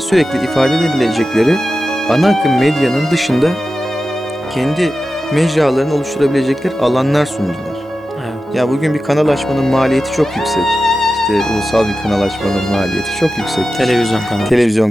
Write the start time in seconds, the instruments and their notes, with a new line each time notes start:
Already playing: grand piano E2 G#3 E4 G#4 C#5
0.11 grand piano F#2, violin F#5
0.29 grand piano C#5
0.47 grand piano D#4
0.64 grand piano C#5
0.82 grand piano D#4
0.99 grand piano C#5
1.16 grand piano A4, violin G#5
1.34 grand piano D#4
1.51 grand piano A3
1.69 grand piano D#4
1.88 grand piano C#5
2.06 grand piano D#4
2.22 grand piano G2, violin G5
2.40 grand piano C#5
2.57 grand piano D#4, violin F5
2.75 grand piano C#5
2.94 grand piano D#4
3.13 grand piano C#5
3.29 grand piano G#2, violin D#5
3.48 grand piano C5
3.66 grand piano F#4
3.85 grand piano C5
4.04 grand piano F#4
4.24 grand piano C5
4.43 grand piano C#2, violin D#5
4.63 grand piano C#5
4.83 grand piano E4
5.03 grand piano C#5
5.23 grand piano E4
5.43 grand piano C#5
5.63 grand piano G#4, violin C#5
5.85 grand piano E4
6.05 grand piano G#3
6.26 grand piano E4
6.47 grand piano C#5
6.67 grand piano E4
6.88 grand piano G#2
7.09 grand piano C#5
7.30 grand piano E4
7.48 grand piano C#5
7.69 grand piano E4
7.89 grand piano C#5
8.09 grand piano G#4
8.28 grand piano E4
8.47 grand piano G#3
8.67 grand piano E4
8.88 grand piano C#5
9.07 grand piano E4
9.25 grand piano C#1 C#2, violin C#5
10.38 grand piano G#3 F4 C#5, violin A#5
11.39 grand piano C#1 C#2, violin G#5
12.08 violin F#5
12.40 grand piano G#3 F4 C#5, violin F5
12.74 violin G#5
13.40 grand piano C#1 C#2, violin F#5
14.40 grand piano A#3 F#4 A#4, violin D#5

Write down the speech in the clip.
sürekli ifade edebilecekleri ana akım medyanın dışında kendi mecralarını oluşturabilecekleri alanlar sundular. Evet. Ya bugün bir kanal açmanın maliyeti çok yüksek. İşte ulusal bir kanal açmanın maliyeti çok yüksek. Televizyon kanalı. Televizyon